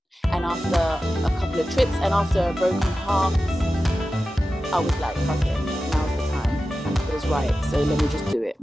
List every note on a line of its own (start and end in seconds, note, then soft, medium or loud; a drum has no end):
0.24 0.34 E2 medium
0.24 0.61 E3 medium
0.24 0.61 G3 medium
0.24 0.61 B3 medium
0.24 0.61 D4 medium
0.24 0.35 E4 medium
0.24 0.61 F#4 medium
0.24 kick loud
0.38 0.44 G4 medium
0.50 0.57 E5 medium
0.50 open hi-hat loud
0.64 0.72 G2 medium
0.64 0.73 E3 medium
0.64 0.73 G3 medium
0.64 0.73 B3 medium
0.64 0.73 D4 medium
0.64 0.73 F#4 loud
0.64 0.68 G4 medium
0.75 0.83 E4 medium
0.75 kick loud
0.75 clap loud
0.90 0.96 E4 medium
1.01 1.11 E2 medium
1.01 1.18 E3 medium
1.01 1.18 G3 medium
1.01 1.18 B3 medium
1.01 1.18 D4 medium
1.01 1.18 A4 loud
1.01 1.09 E5 medium
1.01 open hi-hat medium
1.16 1.47 E2 medium
1.16 1.19 G4 medium
1.28 1.38 F#4 medium
1.28 kick loud
1.41 1.76 E3 medium
1.41 1.76 G3 medium
1.41 1.76 B3 medium
1.41 1.77 D4 medium
1.41 1.77 E4 medium
1.41 1.45 E5 medium
1.53 1.61 E5 medium
1.53 open hi-hat loud
1.68 1.77 E2 soft
1.68 1.71 G4 medium
1.79 1.89 E2 medium
1.79 1.96 E3 medium
1.79 1.96 G3 medium
1.79 1.96 B3 medium
1.79 1.96 D4 medium
1.79 1.86 E4 medium
1.79 1.96 A4 loud
1.79 kick loud
1.79 clap loud
1.93 2.25 E2 medium
1.93 1.99 E4 medium
2.05 2.12 E5 medium
2.05 open hi-hat loud
2.19 2.23 G4 medium
2.31 2.41 E2 medium
2.31 2.67 E3 medium
2.31 2.67 G3 medium
2.31 2.68 B3 medium
2.31 2.68 D4 medium
2.31 2.42 E4 medium
2.31 2.68 F#5 medium
2.31 kick loud
2.45 2.51 G4 medium
2.57 2.64 E5 medium
2.57 open hi-hat loud
2.70 2.79 G2 medium
2.70 2.80 E3 medium
2.70 2.80 G3 medium
2.70 2.80 B3 medium
2.70 2.80 D4 medium
2.70 2.80 F#4 loud
2.70 2.75 G4 medium
2.83 2.90 E4 medium
2.83 kick loud
2.83 clap loud
2.97 3.03 E4 medium
3.08 3.18 E2 medium
3.08 3.25 E3 medium
3.08 3.25 G3 medium
3.08 3.25 B3 medium
3.08 3.25 D4 medium
3.08 3.26 A4 loud
3.08 3.16 E5 medium
3.08 open hi-hat loud
3.22 3.54 E2 medium
3.22 3.26 G4 medium
3.34 3.45 F#4 medium
3.34 kick loud
3.48 3.83 E3 medium
3.48 3.83 G3 medium
3.48 3.83 B3 medium
3.48 3.83 D4 medium
3.48 3.84 E4 medium
3.48 3.52 E5 medium
3.60 3.93 E2 medium
3.60 3.67 E5 medium
3.60 kick medium
3.60 open hi-hat loud
3.74 3.78 G4 medium
3.85 4.02 E3 loud
3.85 4.03 G3 medium
3.85 4.03 B3 medium
3.85 4.03 D4 medium
3.85 3.93 E4 medium
3.85 4.03 A4 loud
3.85 kick loud
3.85 clap loud
4.00 4.06 E4 medium
4.12 4.22 A2 loud
4.12 4.19 E5 medium
4.12 open hi-hat loud
4.26 4.30 G4 medium
4.37 4.47 D2 medium
4.37 4.74 D3 medium
4.37 4.74 G3 medium
4.37 4.75 A3 medium
4.37 4.75 C4 medium
4.37 4.49 D4 medium
4.37 4.75 G4 medium
4.37 kick loud
4.52 4.58 F#4 medium
4.64 4.71 D5 medium
4.64 open hi-hat loud
4.77 4.86 G2 medium
4.77 4.87 D3 medium
4.77 4.87 G3 medium
4.77 4.87 A3 medium
4.77 4.87 C4 medium
4.77 4.81 F#4 medium
4.77 4.87 G4 loud
4.89 4.97 D4 medium
4.89 kick loud
4.89 clap loud
5.04 5.10 D4 medium
5.15 5.25 D2 medium
5.15 5.32 D3 medium
5.15 5.32 G3 medium
5.15 5.32 A3 medium
5.15 5.32 C4 medium
5.15 5.32 B4 loud
5.15 5.23 D5 medium
5.15 open hi-hat loud
5.30 5.61 D2 medium
5.30 5.33 F#4 medium
5.42 5.52 E4 loud
5.42 kick loud
5.55 5.90 D3 medium
5.55 5.90 G3 medium
5.55 5.91 A3 medium
5.55 5.91 C4 medium
5.55 5.91 F#4 medium
5.55 5.59 D5 medium
5.67 5.74 D5 medium
5.67 open hi-hat loud
5.81 5.91 D2 soft
5.81 5.85 F#4 medium
5.93 6.03 D2 medium
5.93 6.10 D3 medium
5.93 6.10 G3 medium
5.93 6.10 A3 medium
5.93 6.10 C4 medium
5.93 6.00 D4 medium
5.93 6.10 B4 loud
5.93 kick loud
5.93 clap loud
6.07 6.39 D2 medium
6.07 6.13 D4 medium
6.19 6.26 D5 medium
6.19 open hi-hat loud
6.33 6.37 F#4 medium
6.45 6.54 D2 medium
6.45 6.81 D3 medium
6.45 6.81 G3 medium
6.45 6.82 A3 medium
6.45 6.82 C4 medium
6.45 6.55 D4 medium
6.45 kick loud
6.59 6.65 F#4 medium
6.71 6.78 D5 medium
6.71 open hi-hat medium
6.84 6.93 G2 medium
6.84 6.94 D3 medium
6.84 6.94 G3 medium
6.84 6.94 A3 medium
6.84 6.94 C4 medium
6.84 6.88 F#4 medium
6.84 6.94 G4 loud
6.96 7.04 D4 medium
6.96 kick loud
6.96 clap loud
7.11 7.17 D4 medium
7.22 7.32 D2 medium
7.22 7.39 D3 medium
7.22 7.39 G3 medium
7.22 7.39 A3 medium
7.22 7.39 C4 medium
7.22 7.39 B4 loud
7.22 7.30 D5 medium
7.22 open hi-hat loud
7.37 7.69 D2 medium
7.37 7.40 F#4 medium
7.48 7.59 E4 medium
7.48 kick loud
7.62 7.72 D3 medium
7.62 7.72 G3 medium
7.62 7.72 A3 medium
7.62 7.72 C4 medium
7.62 7.72 F#4 medium
7.62 7.66 D5 medium
7.74 8.07 D2 medium
7.74 8.11 D3 medium
7.74 8.11 G3 medium
7.74 8.11 A3 medium
7.74 8.11 C4 medium
7.74 8.11 A4 medium
7.74 7.81 D5 medium
7.74 kick medium
7.74 open hi-hat loud
7.88 7.92 F#4 medium
8.00 8.07 D4 medium
8.00 kick loud
8.00 clap loud
8.14 8.23 D3 medium
8.14 8.23 G3 medium
8.14 8.23 A3 medium
8.14 8.24 C4 medium
8.14 8.20 D4 medium
8.14 8.24 G4 medium
8.26 8.33 G2 loud
8.26 8.33 D3 medium
8.26 8.33 G3 medium
8.26 8.33 A3 medium
8.26 8.33 C4 medium
8.26 8.33 G4 medium
8.26 8.33 D5 medium
8.26 open hi-hat loud